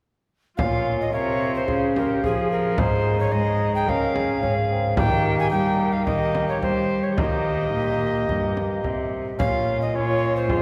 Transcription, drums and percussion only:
0.59 frame drum medium
1.68 frame drum medium
1.96 frame drum soft
2.24 frame drum soft
2.78 frame drum medium
3.88 frame drum soft
4.16 frame drum medium
4.43 frame drum soft
4.97 frame drum medium
6.07 frame drum medium
6.35 frame drum medium
6.62 frame drum soft
7.18 frame drum medium
8.29 frame drum soft
8.57 frame drum soft
8.84 frame drum soft
9.40 frame drum medium
10.50 frame drum medium

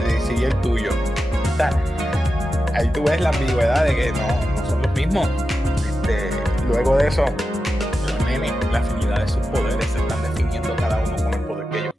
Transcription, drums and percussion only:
0.09 kick medium
0.09 low conga medium
0.09 shaker medium
0.24 high conga medium
0.24 shaker medium
0.36 shaker medium
0.51 cross-stick medium
0.51 mid tom loud
0.63 kick loud
0.63 shaker medium
0.78 high conga medium
0.78 shaker medium
0.90 high conga medium
0.90 shaker loud
1.05 high conga medium
1.05 shaker medium
1.17 kick medium
1.17 clap loud
1.17 shaker medium
1.32 shaker medium
1.45 open hi-hat medium
1.45 high conga medium
1.45 low conga medium
1.45 shaker medium
1.59 shaker medium
1.71 kick loud
1.71 low conga medium
1.71 shaker medium
1.86 shaker medium
1.98 high conga medium
1.98 shaker loud
2.13 cross-stick loud
2.13 high conga medium
2.13 shaker medium
2.25 kick medium
2.25 low conga medium
2.25 shaker medium
2.40 high conga medium
2.40 shaker medium
2.53 shaker medium
2.67 cross-stick loud
2.67 shaker medium
2.80 kick loud
2.80 shaker medium
2.94 cross-stick medium
2.94 high conga medium
2.94 shaker medium
3.07 cross-stick loud
3.07 snare medium
3.07 high conga medium
3.07 shaker loud
3.21 high conga medium
3.21 shaker medium
3.34 kick medium
3.34 clap loud
3.34 shaker medium
3.48 snare medium
3.48 shaker medium
3.61 cross-stick medium
3.61 high conga medium
3.61 low conga medium
3.61 shaker medium
3.76 snare medium
3.76 shaker medium
3.88 kick loud
3.88 low conga medium
3.88 shaker medium
4.03 shaker medium
4.15 high conga medium
4.15 shaker loud
4.29 kick medium
4.29 cross-stick loud
4.29 high conga medium
4.29 shaker medium
4.42 kick medium
4.42 low conga medium
4.42 shaker medium
4.57 high conga medium
4.57 shaker medium
4.69 shaker medium
4.84 cross-stick loud
4.84 mid tom loud
4.96 kick loud
4.96 shaker medium
5.11 high conga medium
5.11 shaker medium
5.23 high conga medium
5.23 shaker loud
5.38 high conga medium
5.38 shaker medium
5.50 kick medium
5.50 clap loud
5.50 shaker medium
5.65 shaker medium
5.77 open hi-hat medium
5.77 high conga medium
5.77 low conga medium
5.77 shaker medium
5.92 shaker medium
6.04 kick loud
6.04 low conga medium
6.04 shaker medium
6.19 shaker medium
6.31 high conga medium
6.31 shaker medium
6.46 kick loud
6.46 cross-stick loud
6.46 high conga medium
6.46 shaker medium
6.58 kick medium
6.58 low conga medium
6.58 shaker medium
6.73 high conga medium
6.73 shaker medium
6.85 shaker medium
7.00 cross-stick loud
7.00 mid tom loud
7.12 kick medium
7.12 shaker medium
7.27 cross-stick loud
7.27 high conga medium
7.27 shaker medium
7.39 cross-stick loud
7.39 snare medium
7.39 high conga medium
7.39 shaker loud
7.54 high conga medium
7.54 shaker medium
7.66 kick medium
7.66 clap loud
7.66 shaker medium
7.81 snare medium
7.81 shaker medium
7.93 cross-stick medium
7.93 open hi-hat medium
7.93 high conga medium
7.93 low conga medium
7.93 shaker medium
8.08 snare medium
8.08 shaker medium
8.20 kick loud
8.20 low conga medium
8.20 shaker medium
8.35 shaker medium
8.47 high conga medium
8.47 shaker loud
8.62 kick loud
8.62 cross-stick loud
8.62 high conga medium
8.62 shaker medium
8.74 kick medium
8.74 low conga medium
8.74 shaker medium
8.89 high conga medium
8.89 shaker medium
9.01 shaker medium
9.16 cross-stick loud
9.16 mid tom loud
9.28 kick loud
9.28 shaker medium
9.43 high conga medium
9.43 shaker medium
9.55 high conga medium
9.55 shaker loud
9.70 high conga medium
9.70 shaker medium
9.82 kick medium
9.82 clap loud
9.82 shaker medium
9.97 shaker medium
10.09 open hi-hat medium
10.09 high conga medium
10.09 low conga medium
10.09 shaker medium
10.24 shaker medium
10.36 kick loud
10.36 low conga medium
10.36 shaker medium
10.51 shaker medium
10.64 high conga medium
10.64 shaker loud
10.78 cross-stick loud
10.78 high conga medium
10.78 shaker medium
10.90 kick medium
10.90 low conga medium
10.90 shaker medium
11.05 high conga medium
11.05 shaker medium
11.18 shaker medium
11.33 cross-stick medium
11.33 shaker medium

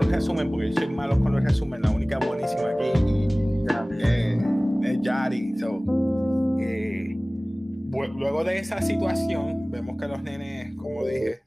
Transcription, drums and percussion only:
0.02 kick loud
0.02 closed hi-hat medium
0.37 shaker soft
0.76 cross-stick loud
0.76 closed hi-hat medium
1.11 kick medium
1.11 shaker soft
1.49 kick medium
1.49 closed hi-hat medium
1.84 kick medium
1.84 closed hi-hat soft
1.84 shaker soft
2.21 cross-stick loud
2.21 closed hi-hat medium
2.57 shaker soft
2.95 kick loud
2.95 closed hi-hat medium
3.30 closed hi-hat soft
3.30 shaker soft
3.69 cross-stick loud
3.69 closed hi-hat medium
4.04 kick medium
4.04 shaker soft

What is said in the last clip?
un resumen porque yo soy malo con los resúmenes. La única buenísima aquí y, eh, es Yari. So, eh, luego de esa situación, vemos que los nenes, como dije,